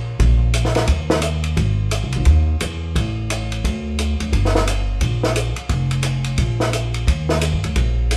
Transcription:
Already playing: A#1
0.20 A#1, kick, ride
0.54 hi-hat pedal, ride
0.65 snare
0.75 snare, ride
0.87 D#2, kick, ride
1.10 snare
1.22 hi-hat pedal, ride
1.44 ride
1.57 G#1, kick, ride
1.91 hi-hat pedal, ride
2.04 C2
2.12 G1, ride
2.25 D#2, kick, ride
2.60 E2, hi-hat pedal, ride
2.95 A1, kick, ride
3.30 hi-hat pedal, ride
3.52 ride
3.64 D2, kick, ride
3.99 hi-hat pedal, ride
4.20 D2, ride
4.33 G1, kick, ride
4.45 snare
4.55 snare
4.67 hi-hat pedal, ride
5.01 A#1, kick, ride
5.23 snare
5.36 hi-hat pedal, ride
5.56 muted upright bass stroke, ride
5.69 F1, kick, ride
5.91 ride
6.03 hi-hat pedal, ride
6.24 ride
6.38 A#1, kick, ride
6.60 snare
6.73 hi-hat pedal, ride
6.94 ride
7.07 D#2, kick, ride
7.29 snare
7.41 hi-hat pedal, ride
7.53 G2
7.64 D2, ride
7.76 A#1, kick, ride
8.11 hi-hat pedal, ride

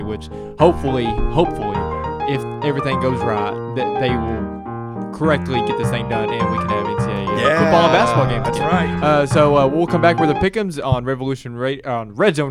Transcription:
0.00 D#2
0.30 D#3 G#3 C4
0.59 D#2
0.87 D#3 A#3 D#4 G4 G5
1.05 G#4 G#5
1.18 A#2
1.45 D#3 A#3 D#4 G4 G5
1.62 G#4 G#5
1.74 D#2 A#4 A#5
1.91 C5 C6
2.04 D#3 A#3 D#4 A#4 A#5
2.20 G#4 G#5
2.33 A#2
2.62 D#3 A#3 D#4 A#4 A#5
2.79 D5 D6
2.91 F2 C5 C6
3.09 A#4 A#5
3.20 G#3 A#3 D4 G#4 G#5
3.37 A#4 A#5
3.50 A#2
3.80 G#3 A#3 D4 G#4 G#5
3.96 G4 G5
4.08 D#2
4.37 G3 A#3 D#4
4.66 A#2
4.95 G3 A#3 D#4
5.24 F2
5.54 F3 G#3 C4 G#4 G#5
5.70 A#4 A#5
5.83 C2
6.12 F3 G#3 C4 G#4 G#5
6.28 A#4 A#5
6.40 F2 C5 C6
6.58 D5 D6
6.68 F3 G#3 C4 C5 C6
6.85 A#4 A#5
6.98 C2
7.27 F3 G#3 C4 C5 C6
7.45 D#5 D#6
7.57 G2 D5 D6
7.75 C5 C6
7.86 E3 A#3 C4 A#4 A#5
8.02 C5 C6
8.15 C3
8.45 E3 A#3 C4 A#4 A#5
8.60 G#4 G#5
8.72 F2
9.01 F3 G#3 C4
9.31 C2
9.59 F3 G#3 C4
9.88 A#2
10.18 F3 A#3 D4 G4 G5
10.35 G#4 G#5

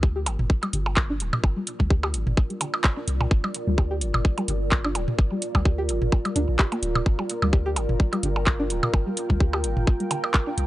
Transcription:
Already playing: D2 F4 A#4 C5
0.03 G4, kick
0.16 G4
0.26 G1 D5, closed hi-hat, percussion blips
0.39 G1, mid tom
0.50 kick
0.63 G3, closed hi-hat, percussion blips
0.73 G1 D3, closed hi-hat
0.86 percussion blips
0.97 kick, clap
1.10 D4
1.20 D1, closed hi-hat
1.33 mid tom, percussion blips
1.44 G1, kick, percussion blips
1.56 G3
1.67 closed hi-hat
1.80 D2 G3, kick
1.90 G4, kick
2.03 G4, percussion blips
2.14 G1, closed hi-hat
2.27 G1, mid tom
2.37 kick
2.50 G3, closed hi-hat
2.61 D3, closed hi-hat, percussion blips
2.74 percussion blips
2.84 kick, clap
2.97 D4
3.08 C2, closed hi-hat
3.21 mid tom, percussion blips
3.31 G1, kick
3.44 G3, percussion blips
3.54 closed hi-hat
3.67 D2 G3
3.78 G4, kick, percussion blips
3.91 G4
4.01 G1, closed hi-hat
4.14 G1, mid tom, percussion blips
4.25 kick
4.38 G3, closed hi-hat, percussion blips
4.48 G1 D3, closed hi-hat
4.72 kick, clap
4.84 D4, percussion blips
4.95 D1, closed hi-hat, percussion blips
5.08 mid tom
5.19 G1, kick
5.31 G3
5.42 closed hi-hat
5.55 D2 G3, kick, percussion blips
5.65 G4, kick
5.78 G4
5.89 G1, closed hi-hat
6.02 G1, mid tom
6.12 kick, percussion blips
6.25 G3, closed hi-hat, percussion blips
6.36 D2 D4, closed hi-hat
6.49 A#1
6.59 G4, kick, clap
6.72 A#3, closed hi-hat, percussion blips
6.83 D1, closed hi-hat
6.95 mid tom, percussion blips
7.06 G1, kick
7.19 G3, percussion blips
7.29 closed hi-hat
7.42 D2 G3, percussion blips
7.53 G4, kick
7.66 G4
7.76 G1 G5, closed hi-hat, percussion blips
7.89 G1, mid tom
8.00 kick
8.13 G3, closed hi-hat, percussion blips
8.23 G1 D3, closed hi-hat
8.36 percussion blips
8.47 kick, clap
8.60 D4
8.70 D1, closed hi-hat
8.83 mid tom, percussion blips
8.94 G1, kick, percussion blips
9.06 G3
9.17 closed hi-hat
9.30 D2 G3, kick
9.40 G4, kick
9.53 G4, percussion blips
9.64 G1, closed hi-hat
9.77 G1, mid tom
9.87 kick
10.00 G3, closed hi-hat
10.11 D3, closed hi-hat, percussion blips
10.24 percussion blips
10.34 kick, clap
10.47 D4
10.58 C2, closed hi-hat

